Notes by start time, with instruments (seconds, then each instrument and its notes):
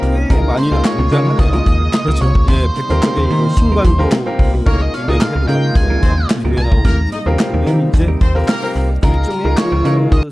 Already playing: analog synth pad C3 G3 A#3 D#4, grand piano C4 F4 G4 A#4
0.02 fm bass C2, closed hi-hat
0.18 muted clean electric guitar stroke
0.30 fm bass C#2, analog synth pad C#3 G#3 F4, clean electric guitar C#4 F4 A#4, grand piano D#4 F4 G#4 A#4, lead electric guitar A#4, kick, closed hi-hat
0.45 muted clean electric guitar stroke
0.57 lead electric guitar C5, muted clean electric guitar stroke, closed hi-hat
0.71 fm bass C#2, clean electric guitar C#4 F4 A#4, grand piano D#4 F4 G#4 A#4
0.84 lead electric guitar C#5, snare, clap, closed hi-hat
0.99 fm bass C#2, clean electric guitar C#4 F4 A#4
1.11 fm bass C#3, clean electric guitar C#4 F4 A#4, grand piano D#4 F4 G#4 A#4, lead electric guitar C#5, closed hi-hat
1.26 muted clean electric guitar stroke
1.39 fm bass C#2, lead electric guitar D#5, muted clean electric guitar stroke, kick, closed hi-hat
1.53 clean electric guitar C#4 F4 A#4, closed hi-hat
1.66 fm bass D#2, muted clean electric guitar stroke, kick, closed hi-hat
1.81 muted clean electric guitar stroke
1.93 muted clean electric guitar stroke, snare, clap, closed hi-hat
2.08 fm bass C#2, clean electric guitar C#4 F4 A#4
2.21 fm bass C2, lead electric guitar C#5, closed hi-hat
2.35 fm bass C#2, muted clean electric guitar stroke, kick
2.48 fm bass D#2, analog synth pad C3 G3 D#4, clean electric guitar C4 G4 A#4, lead electric guitar C5, kick, closed hi-hat
2.63 muted clean electric guitar stroke
2.76 muted clean electric guitar stroke, closed hi-hat
2.90 fm bass D#2, grand piano C4 F4 G4 A#4, clean electric guitar C4 G4 C5, closed hi-hat
3.02 snare, clap, closed hi-hat
3.17 fm bass D#2, clean electric guitar C4 G4 A#4
3.30 fm bass D#3, clean electric guitar C4 G4 A#4, open hi-hat
3.45 muted clean electric guitar stroke
3.57 fm bass D#2, muted clean electric guitar stroke, kick, closed hi-hat
3.72 clean electric guitar C4 G4 A#4
3.84 fm bass D#2, muted clean electric guitar stroke, kick, closed hi-hat
3.99 grand piano C4 F4 G4 A#4, muted clean electric guitar stroke
4.11 muted clean electric guitar stroke, snare, clap, closed hi-hat
4.26 grand piano C4 F4 G4 A#4, muted clean electric guitar stroke
4.39 fm bass C2, kick, open hi-hat
4.54 muted clean electric guitar stroke
4.66 fm bass C#2, analog synth pad C#3 G#3 F4, horn section A#3 A#4, clean electric guitar C#4 F4 A#4, grand piano D#4 F4 G#4 A#4, lead electric guitar C#5, kick, closed hi-hat
4.81 lead electric guitar D#5, muted clean electric guitar stroke
4.94 horn section C#4 C#5, lead electric guitar F5, muted clean electric guitar stroke, closed hi-hat
5.08 fm bass C#2, clean electric guitar C#4 F4 A#4, grand piano D#4 F4 G#4 A#4, lead electric guitar D#5
5.21 lead electric guitar F5, snare, clap, closed hi-hat
5.36 fm bass C#2, clean electric guitar C#4 F4 A#4
5.48 fm bass C#3, clean electric guitar C#4 F4 A#4, grand piano D#4 F4 G#4 A#4, lead electric guitar G5, closed hi-hat
5.63 muted clean electric guitar stroke
5.75 fm bass C#2, lead electric guitar G#5, muted clean electric guitar stroke, kick, closed hi-hat
5.90 clean electric guitar C#4 F4 A#4
6.03 fm bass D#2, horn section C4 C5, muted clean electric guitar stroke, kick, closed hi-hat
6.18 muted clean electric guitar stroke
6.30 muted clean electric guitar stroke, snare, clap, closed hi-hat
6.44 fm bass C#2, clean electric guitar C#4 F4 A#4
6.57 fm bass C2, lead electric guitar A#5, muted clean electric guitar stroke, closed hi-hat
6.72 fm bass C#2, muted clean electric guitar stroke, kick
6.84 fm bass D#2, analog synth pad C3 G3 D#4, horn section A#3 A#4, clean electric guitar C4 G4 A#4, kick, closed hi-hat
7.12 horn section D#4 D#5, muted clean electric guitar stroke, closed hi-hat
7.26 fm bass D#2, grand piano C4 F4 G4 A#4, clean electric guitar C4 G4 C5
7.39 snare, clap, closed hi-hat
7.54 fm bass D#2, clean electric guitar C4 G4 A#4
7.66 fm bass D#3, clean electric guitar C4 G4 A#4, closed hi-hat
7.93 fm bass D#2, muted clean electric guitar stroke, kick, closed hi-hat
8.08 clean electric guitar C4 G4 A#4
8.21 fm bass D#2, horn section C4 C5, kick, closed hi-hat
8.35 grand piano C4 F4 G4 A#4, muted clean electric guitar stroke
8.48 horn section A#3 A#4, muted clean electric guitar stroke, snare, clap, closed hi-hat
8.62 grand piano C4 F4 G4 A#4, muted clean electric guitar stroke
8.75 fm bass C2, closed hi-hat
8.90 muted clean electric guitar stroke
9.02 fm bass C#2, analog synth pad C#3 G#3 F4, clean electric guitar C#4 F4 A#4, grand piano D#4 F4 G#4 A#4, lead electric guitar A#4, kick, closed hi-hat
9.17 muted clean electric guitar stroke
9.30 muted clean electric guitar stroke, closed hi-hat
9.44 fm bass C#2, clean electric guitar C#4 F4 A#4, grand piano D#4 F4 G#4 A#4
9.57 lead electric guitar C#5, snare, clap, closed hi-hat
9.72 fm bass C#2, clean electric guitar C#4 F4 A#4
9.85 fm bass C#3, clean electric guitar C#4 F4 A#4, grand piano D#4 F4 G#4 A#4, lead electric guitar C#5, closed hi-hat
9.99 muted clean electric guitar stroke
10.12 fm bass C#2, lead electric guitar D#5, muted clean electric guitar stroke, kick, closed hi-hat